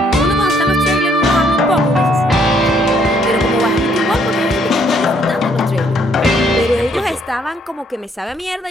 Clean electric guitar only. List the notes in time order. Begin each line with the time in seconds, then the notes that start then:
Already playing: E3 G3 B3 G4
0.12 D3
0.86 D3
1.22 A3
1.59 D4
1.95 F#4
2.29 A2 E3 G3 C4 G4
6.23 A2 E3 G3 C4 G4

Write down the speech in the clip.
Uno cuando está en los trailers, uno habla un poco y uno dice, sí, marica, no sé qué. Pero como bajito igual, porque hay gente que está disfrutando los trailers. Sí, Pero ejemplo, ellos yo. estaban como que me sabe a mierda.